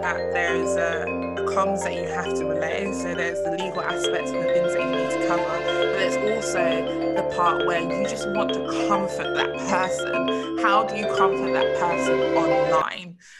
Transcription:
Already playing: bassoon F2
0.03 vibraphone C5, marimba A#5
0.18 vibraphone A#4
0.33 marimba G5
0.48 vibraphone C4, marimba G4
0.63 vibraphone D5
0.78 marimba C5
0.93 marimba A#4
1.07 vibraphone C4
1.22 marimba D5
1.37 marimba G4, vibraphone G4
1.52 vibraphone D5
1.66 marimba G5
1.81 vibraphone C5, marimba A#5
1.96 vibraphone A#4
2.11 marimba G5
2.26 vibraphone C4, marimba G4
2.41 vibraphone D5
2.55 marimba C5
2.71 marimba A#4
2.85 vibraphone C4
3.00 marimba D5
3.15 marimba G4, vibraphone G4
3.30 vibraphone D5
3.45 marimba G5
3.60 bassoon D2, string section F4 C5, clarinet C5, marimba A5
3.75 vibraphone A4
3.90 vibraphone F4, marimba F5
4.04 marimba A4
4.20 vibraphone C4
4.34 vibraphone C5, marimba D5
4.49 marimba C5
4.64 vibraphone F4
4.79 vibraphone C4, marimba E5
4.93 marimba A4
5.09 vibraphone E4
5.23 vibraphone C5, marimba F5
5.38 marimba A5
5.53 vibraphone A4
5.68 vibraphone F4, marimba F5
5.82 marimba A4
5.98 vibraphone C4
6.12 vibraphone C5, marimba D5
6.27 marimba C5
6.42 vibraphone F4
6.57 vibraphone C4, marimba E5
6.72 marimba A4
6.87 vibraphone E4
7.01 vibraphone C5, marimba F5
7.16 marimba A5
7.32 vibraphone A4
7.45 vibraphone F4, marimba F5
7.60 marimba A4
7.76 vibraphone C4
7.90 vibraphone C5, marimba D5
8.05 marimba C5
8.21 vibraphone F4
8.35 vibraphone C4, marimba E5
8.49 marimba A4
8.65 vibraphone E4
8.79 vibraphone C5, marimba F5
8.94 marimba A5
9.10 vibraphone A4
9.24 vibraphone F4, marimba F5
9.39 marimba A4
9.54 vibraphone C4
9.69 vibraphone C5, marimba D5
9.84 marimba C5
9.99 vibraphone F4
10.13 vibraphone C4, marimba E5
10.28 marimba A4
10.43 vibraphone E4
10.58 vibraphone C5, marimba F5
10.72 bassoon D2, string section E4 C5, clarinet C5, marimba G5
10.88 vibraphone A4
11.03 vibraphone G4, marimba E5
11.17 marimba G4
11.32 vibraphone C4
11.47 marimba C5, vibraphone C5
11.62 marimba A4
11.77 vibraphone G4
11.91 vibraphone C4, marimba D5
12.06 marimba G4
12.22 vibraphone E4
12.36 vibraphone C5, marimba E5
12.51 marimba G5
12.66 vibraphone A4

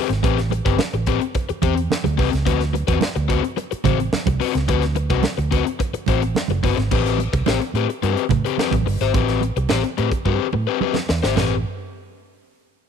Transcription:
0.09 fingered electric bass G#1, muted overdriven electric guitar stroke, snare, closed hi-hat
0.23 fingered electric bass A1, overdriven electric guitar C4 G4 B4, kick, closed hi-hat, muted conga
0.38 snare, closed hi-hat
0.50 muted overdriven electric guitar stroke, closed hi-hat, muted conga
0.65 fingered electric bass G1, overdriven electric guitar C4 G4 B4, kick, closed hi-hat
0.79 muted fingered electric bass stroke, muted overdriven electric guitar stroke, snare, high conga
0.93 fingered electric bass A1, muted overdriven electric guitar stroke, closed hi-hat
1.06 overdriven electric guitar C4 G4 B4, kick, closed hi-hat
1.21 muted overdriven electric guitar stroke, closed hi-hat
1.35 muted overdriven electric guitar stroke, kick, closed hi-hat
1.49 muted overdriven electric guitar stroke, muted fingered electric bass stroke, closed hi-hat
1.62 fingered electric bass E2, overdriven electric guitar C4 G4 C5, kick, closed hi-hat, muted conga
1.76 muted overdriven electric guitar stroke, closed hi-hat
1.90 snare, high conga
2.04 fingered electric bass D2, muted overdriven electric guitar stroke, closed hi-hat, high conga
2.18 fingered electric bass C2, overdriven electric guitar C4 G4 B4, kick, open hi-hat
2.31 fingered electric bass C#2, muted overdriven electric guitar stroke, snare, closed hi-hat
2.46 fingered electric bass D2, overdriven electric guitar C4 F#4 B4, kick, closed hi-hat, muted conga
2.61 snare, closed hi-hat
2.73 muted overdriven electric guitar stroke, closed hi-hat, muted conga
2.87 fingered electric bass E2, overdriven electric guitar C4 F#4 B4, kick, closed hi-hat
3.01 muted overdriven electric guitar stroke, muted fingered electric bass stroke, snare, high conga
3.16 fingered electric bass D2, muted overdriven electric guitar stroke, closed hi-hat
3.28 overdriven electric guitar C4 F#4 B4, kick, closed hi-hat
3.43 muted overdriven electric guitar stroke, closed hi-hat
3.57 muted overdriven electric guitar stroke, closed hi-hat, muted conga
3.71 muted overdriven electric guitar stroke, muted fingered electric bass stroke, closed hi-hat
3.84 fingered electric bass A1, overdriven electric guitar C4 F#4 C5, kick, closed hi-hat, muted conga, low conga
3.99 muted overdriven electric guitar stroke, closed hi-hat
4.13 muted fingered electric bass stroke, snare, high conga
4.26 fingered electric bass C2, muted overdriven electric guitar stroke, kick, closed hi-hat, high conga
4.40 overdriven electric guitar C4 F#4 B4, open hi-hat
4.54 fingered electric bass C#2, muted overdriven electric guitar stroke, snare, closed hi-hat
4.68 fingered electric bass D2, overdriven electric guitar C4 F#4 B4, kick, closed hi-hat, muted conga
4.82 snare, closed hi-hat
4.95 muted overdriven electric guitar stroke, closed hi-hat, muted conga
5.10 fingered electric bass C2, overdriven electric guitar C4 F#4 B4, kick, closed hi-hat
5.23 muted overdriven electric guitar stroke, snare, high conga
5.38 fingered electric bass D2, muted overdriven electric guitar stroke, closed hi-hat
5.51 overdriven electric guitar C4 F#4 B4, kick, closed hi-hat
5.65 muted overdriven electric guitar stroke, closed hi-hat
5.79 muted overdriven electric guitar stroke, kick, closed hi-hat
5.93 muted fingered electric bass stroke, muted overdriven electric guitar stroke, closed hi-hat
6.06 fingered electric bass A1, overdriven electric guitar C4 F#4 C5, kick, closed hi-hat, muted conga
6.22 muted overdriven electric guitar stroke, closed hi-hat
6.35 snare, high conga
6.48 fingered electric bass F#1, muted overdriven electric guitar stroke, closed hi-hat, high conga
6.63 fingered electric bass G1, overdriven electric guitar C4 F#4 B4, kick, open hi-hat, high conga
6.77 fingered electric bass G#1, muted overdriven electric guitar stroke, snare, closed hi-hat
6.91 fingered electric bass A1, overdriven electric guitar C4 G4 B4, kick, crash, muted conga
7.06 snare, closed hi-hat
7.18 closed hi-hat, muted conga
7.33 fingered electric bass C2, muted overdriven electric guitar stroke, kick, closed hi-hat
7.46 fingered electric bass A1, overdriven electric guitar C4 G4 C5, snare, high conga
7.60 muted overdriven electric guitar stroke, closed hi-hat
7.74 fingered electric bass A2, overdriven electric guitar C4 G4 B4, closed hi-hat
7.89 muted overdriven electric guitar stroke, closed hi-hat
8.02 fingered electric bass G2, overdriven electric guitar C4 G4 B4, closed hi-hat, muted conga
8.17 closed hi-hat
8.29 fingered electric bass A2, muted overdriven electric guitar stroke, kick, closed hi-hat, muted conga, low conga
8.45 overdriven electric guitar C4 G4 B4, closed hi-hat
8.58 overdriven electric guitar C4 G4 B4, snare, high conga
8.71 fingered electric bass A1, kick, closed hi-hat, high conga
8.86 fingered electric bass G1, muted overdriven electric guitar stroke, open hi-hat
9.01 fingered electric bass G#1, overdriven electric guitar C4 G4 C5, snare, closed hi-hat
9.14 fingered electric bass A1, overdriven electric guitar C4 G4 B4, kick, closed hi-hat, muted conga
9.28 snare, closed hi-hat
9.41 closed hi-hat, muted conga
9.57 fingered electric bass C2, muted overdriven electric guitar stroke, closed hi-hat
9.69 fingered electric bass A1, overdriven electric guitar C4 G4 C5, snare, high conga
9.84 muted overdriven electric guitar stroke, closed hi-hat
9.98 fingered electric bass A2, overdriven electric guitar C4 G4 B4, closed hi-hat
10.12 muted overdriven electric guitar stroke, kick, closed hi-hat
10.26 fingered electric bass G2, overdriven electric guitar C4 G4 B4, kick
10.53 fingered electric bass A2, muted overdriven electric guitar stroke, muted conga
10.67 overdriven electric guitar C4 G4 B4
10.81 overdriven electric guitar C4 G4 B4, high conga
10.94 snare, high conga
11.09 fingered electric bass E2, muted overdriven electric guitar stroke, snare
11.23 fingered electric bass G#1, overdriven electric guitar C4 G4 C5, snare
11.36 fingered electric bass A1, overdriven electric guitar C4 G4 B4, snare, floor tom, splash, muted conga

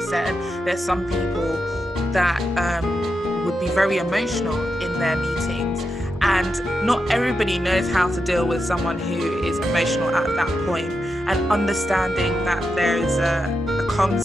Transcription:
Already playing: upright bass A#1, nylon-string guitar A#3 C#4 G#4 C5
0.04 alto saxophone G#4, closed hi-hat
0.25 upright bass F2, nylon-string guitar F3 C#4 G#4 C5, alto saxophone G4, kick, cross-stick, closed hi-hat
0.46 alto saxophone F4, closed hi-hat
0.68 closed hi-hat
0.89 upright bass A#1, kick, closed hi-hat
1.10 upright bass G1, nylon-string guitar G3 C#4 F4 A#4, alto saxophone F4, kick, cross-stick, closed hi-hat
1.32 alto saxophone A#4, closed hi-hat
1.53 upright bass G1, closed hi-hat
1.74 kick, closed hi-hat
1.95 upright bass C2, nylon-string guitar C3 A#3 E4 G#4, kick, cross-stick, closed hi-hat
2.17 closed hi-hat
2.39 nylon-string guitar A#3 E4 G#4, cross-stick, closed hi-hat
2.59 upright bass C2, kick, closed hi-hat
2.81 upright bass F2, nylon-string guitar F3 A#3 D#4 G#4, alto saxophone G#4, kick, closed hi-hat
3.02 cross-stick, closed hi-hat
3.23 upright bass F2, nylon-string guitar A#3 D#4 G#4, closed hi-hat
3.44 closed hi-hat
3.48 alto saxophone C5
3.66 upright bass D2, nylon-string guitar D3 C4 D#4 F#4, alto saxophone C5, kick, cross-stick, closed hi-hat
3.87 nylon-string guitar C4 D#4 F#4, closed hi-hat
4.08 alto saxophone B4, closed hi-hat
4.29 upright bass D2, nylon-string guitar F3 A#3 C#4, kick, closed hi-hat
4.34 alto saxophone A4
4.51 upright bass G1, nylon-string guitar G2, kick, cross-stick, closed hi-hat
4.55 alto saxophone A#4
4.72 closed hi-hat
4.93 upright bass C#2, nylon-string guitar F3 A#3 C#4, closed hi-hat
5.14 kick, closed hi-hat
5.36 upright bass F#1, nylon-string guitar F#3 A#3 E4 G#4, kick, cross-stick, closed hi-hat
5.57 nylon-string guitar A#3 E4 G#4, closed hi-hat
5.78 cross-stick, closed hi-hat
6.00 upright bass F#1, kick, closed hi-hat
6.21 upright bass F1, nylon-string guitar F3 C4 D#4 G#4, alto saxophone F4, kick, closed hi-hat
6.42 cross-stick, closed hi-hat
6.64 upright bass F1, nylon-string guitar C4 D#4 G#4, alto saxophone A#4, closed hi-hat
6.85 alto saxophone G#4, closed hi-hat
7.06 upright bass C2, nylon-string guitar C3, alto saxophone G4, kick, cross-stick, closed hi-hat
7.28 nylon-string guitar C4 D#4 G#4, alto saxophone F4, closed hi-hat
7.49 closed hi-hat
7.71 upright bass F1, nylon-string guitar F#3 A#3 D#4, kick, closed hi-hat
7.92 upright bass C2, nylon-string guitar C3, alto saxophone F#4, kick, cross-stick, closed hi-hat
8.14 alto saxophone F4, closed hi-hat
8.35 upright bass C2, nylon-string guitar F#3 A#3 D#4, alto saxophone F#4, closed hi-hat
8.56 alto saxophone F4, kick, closed hi-hat
8.77 nylon-string guitar F2 D#3 A3 C#4, upright bass F2, kick, cross-stick, closed hi-hat
8.99 nylon-string guitar D#3 A3 C#4, closed hi-hat
9.20 alto saxophone G#4, cross-stick, closed hi-hat
9.41 upright bass F2, nylon-string guitar D#3 G#3 C#4, kick, closed hi-hat
9.59 upright bass A#1, grand piano C#4 G#4, kick, crash
9.63 nylon-string guitar A#2, alto saxophone C5, grand piano C5 D#5
9.84 nylon-string guitar D#3 G#3 C#4, cross-stick
10.04 closed hi-hat
10.26 upright bass F2, alto saxophone A#4, kick, closed hi-hat
10.47 nylon-string guitar F2 D#3 G#3 C#4, upright bass F2, alto saxophone G#4, kick, cross-stick, closed hi-hat
10.69 alto saxophone F4, closed hi-hat
10.90 upright bass C#2, closed hi-hat
11.11 kick, closed hi-hat
11.30 upright bass D#2, nylon-string guitar D#3 G#3 C#4 F#4, grand piano C#4 F#4 G#4, alto saxophone F#4, kick, cross-stick, closed hi-hat
11.36 grand piano F5
11.54 alto saxophone A#4, closed hi-hat
11.75 closed hi-hat
11.96 upright bass A#1, kick, closed hi-hat
12.15 upright bass G#1, nylon-string guitar G#2 F#3, grand piano C4 F#4, kick, cross-stick, closed hi-hat
12.19 nylon-string guitar C4 F4, grand piano A#4 F5
12.39 closed hi-hat
12.55 alto saxophone A#4
12.60 upright bass D#2, nylon-string guitar F#3 C4 F4, alto saxophone G#4, cross-stick, closed hi-hat
12.82 nylon-string guitar A#3 D#4 F4, kick, closed hi-hat
13.00 upright bass C#2, nylon-string guitar C#3, grand piano C#4 F4 A#4, alto saxophone C5, kick, closed hi-hat
13.05 grand piano D#5
13.24 cross-stick, closed hi-hat
13.45 nylon-string guitar A#3 D#4 F4, closed hi-hat
13.66 upright bass G#1, alto saxophone A#4, kick, closed hi-hat
13.88 upright bass G#1, nylon-string guitar G#2, alto saxophone G#4, kick, cross-stick, closed hi-hat
14.10 nylon-string guitar A#3 D#4 F4, alto saxophone F4, closed hi-hat

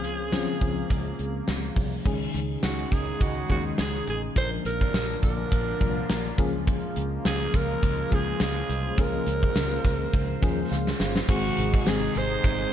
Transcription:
Already playing: fingered electric bass C#2, analog synth pad C#3 F3 G#3 A#3 F4, fm electric piano F3 C4 C#4 G#4, alto saxophone G#4
0.04 closed hi-hat
0.32 fm electric piano F3 C4 C#4 G#4, snare, closed hi-hat
0.61 fingered electric bass C#2, fm electric piano F3 C4 C#4 G#4, kick, closed hi-hat
0.90 fingered electric bass C#2, kick, closed hi-hat
1.19 fingered electric bass C#2, closed hi-hat
1.48 fingered electric bass C#2, snare, closed hi-hat
1.76 fingered electric bass C2, kick, open hi-hat
2.05 fingered electric bass C#2, analog synth pad C#3 D#3 G#3 D#4 G#4, fm electric piano D#3 G#3 C#4 G#4, kick, crash, tambourine
2.34 fingered electric bass C#2, closed hi-hat
2.63 fingered electric bass C#2, alto saxophone F#4, snare, closed hi-hat, tambourine
2.92 fingered electric bass C#2, alto saxophone G#4, kick, closed hi-hat, tambourine
3.21 fingered electric bass C#2, alto saxophone F#4, kick, closed hi-hat, tambourine
3.49 fingered electric bass D#2, fm electric piano D#3 G#3 C#4 G#4, alto saxophone F#4, kick, closed hi-hat, tambourine
3.78 fingered electric bass C#2, alto saxophone G#4, snare, closed hi-hat, tambourine
4.07 fingered electric bass A1, alto saxophone G#4, closed hi-hat, tambourine
4.35 fingered electric bass A#1, analog synth pad A#2 D3 F3 D4 F4, fm electric piano F3 A#3 D4 A4, alto saxophone C5, kick, closed hi-hat, tambourine
4.43 fm electric piano A#4
4.65 fingered electric bass A#1, alto saxophone A#4, closed hi-hat, tambourine
4.81 kick
4.94 fingered electric bass A#1, snare, closed hi-hat, tambourine
5.23 fingered electric bass A#1, alto saxophone A#4, kick, closed hi-hat, tambourine
5.52 fingered electric bass A#1, kick, closed hi-hat, tambourine
5.80 fingered electric bass C2, fm electric piano F3 A#3 D4 A#4, kick, closed hi-hat, tambourine
6.10 fingered electric bass A#1, fm electric piano A#5, snare, closed hi-hat, tambourine
6.38 fingered electric bass C#2, analog synth pad C#3 F3 G#3 A#3, fm electric piano F3 A#3 C#4 G#4 F5, kick, closed hi-hat, tambourine
6.67 kick, closed hi-hat, tambourine
6.96 fingered electric bass C#2, closed hi-hat, tambourine
7.25 fingered electric bass C#2, alto saxophone G#4, snare, closed hi-hat, tambourine
7.54 fingered electric bass C#2, alto saxophone A#4, kick, closed hi-hat, tambourine
7.83 fingered electric bass C#2, kick, closed hi-hat, tambourine
8.11 fingered electric bass C#2, fm electric piano F3 A#3 C#4 G#4, alto saxophone G#4, kick, closed hi-hat, tambourine
8.40 fingered electric bass C#2, alto saxophone G#4, snare, closed hi-hat, tambourine
8.69 fingered electric bass C2, analog synth pad C5, closed hi-hat, tambourine
8.97 fingered electric bass C#2, fm electric piano F3 A#3 C#4 G#4, alto saxophone A#4, kick, closed hi-hat, tambourine
9.27 fingered electric bass C#2, closed hi-hat, tambourine
9.43 kick
9.56 fingered electric bass C#2, snare, closed hi-hat, tambourine
9.85 fingered electric bass C#2, kick, closed hi-hat, tambourine
10.13 fingered electric bass C#2, kick, closed hi-hat
10.42 fingered electric bass D#2, fm electric piano F3 A#3 C#4 G#4, kick, closed hi-hat, tambourine
10.71 fingered electric bass C#2, fm electric piano F5, snare, tambourine
10.87 snare
11.00 fingered electric bass G1, snare, tambourine
11.16 snare
11.28 fingered electric bass G#1, analog synth pad C3 D#3 G#3 D#4 G#4, fm electric piano D#3 G#3 C4 G#4, overdriven electric guitar G#3 D#4 G#4, alto saxophone F#4, kick, crash, tambourine
11.57 fingered electric bass G#1, closed hi-hat, tambourine
11.74 kick
11.86 fingered electric bass G#1, fm electric piano D#3 G#3 C4 G#4, alto saxophone G#4, snare, closed hi-hat, tambourine
12.14 fingered electric bass G#1, overdriven electric guitar D#4 G#4, alto saxophone C5, closed hi-hat, tambourine
12.44 fingered electric bass G#1, overdriven electric guitar G#3 D#4 G#4, kick, closed hi-hat

